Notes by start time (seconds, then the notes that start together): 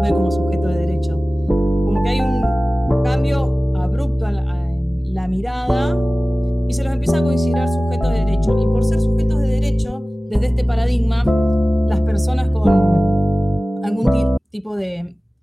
Already playing: G#4 C5 F5 G#5
0.09 D2 D3 D4 E4 F4 G4 C5
1.48 G1 G3 D4 F4 A4 B4
1.96 A5
2.20 G5
2.43 B1 F5
2.87 C2 C3 C4 E4 A4
2.92 D5
5.23 A#1
5.67 B1 B2 B3 F4 A4 D5
7.06 E2 E3 B3 F#4 G#4 D5
7.54 G#5
8.01 G#1 E5
8.45 A2 A3 G4 B4
8.49 A1 C5
9.89 muted fingered electric bass stroke
10.35 B1
11.25 D2 D3 A3 F4 C5 E5
12.65 G1 G3 D4 A4 B4 F5
14.03 C3 C4 B4 D5
14.07 C2 E5